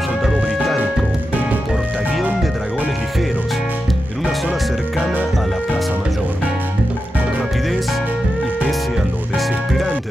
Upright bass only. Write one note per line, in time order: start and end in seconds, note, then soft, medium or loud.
0.00 0.16 F2 medium
0.24 0.38 G#1 loud
0.97 1.11 G#1 loud
1.15 1.30 D#2 medium
1.33 1.62 C#2 medium
1.69 2.42 A#1 medium
2.42 2.57 C#2 medium
2.79 3.08 C#2 medium
3.15 3.88 A#1 loud
3.88 4.02 C#2 medium
4.24 4.53 C#2 medium
4.61 5.33 D#2 loud
5.33 5.48 F#2 medium
5.69 5.98 F2 medium
6.06 6.78 F#2 medium
6.78 6.93 A#2 medium
7.15 7.44 A#2 medium
7.51 8.24 A#1 medium
8.24 8.39 C#2 medium
8.61 8.90 C#2 medium
8.97 9.70 A#1 medium
9.70 9.85 C#2 medium